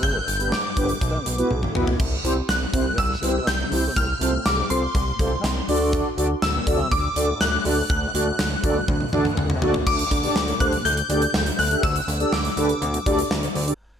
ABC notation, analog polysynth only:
X:1
M:4/4
L:1/16
Q:1/4=122
K:Dmix
V:1 name="Analog polysynth"
z2 [GB] [B,DGB] z2 [B,DGB] z3 [FB] [B,EFB] z2 [B,EFB] z | z2 [CEGc] z3 [CEGc] z3 [CEGc] z3 [CEGc] z | z2 [C=FAc] z3 [CFAc] z3 [CFAc] z3 [D^FAd]2- | [DFAd] z [DFAd] z3 [DFAd] z3 [DFAd] z3 [DFAd] z |
z2 [DFAd] z3 [DFAd] z3 [DFAd] z3 [DFAd] z | z2 [Ad] [DGAd] z2 [DGAc] z3 [DGAd] z3 [Ad] [DGAe] | z2 [Ad] [DGAd] z2 [DGAB] z3 [DGAd] z3 [Ad] [DGAd] |]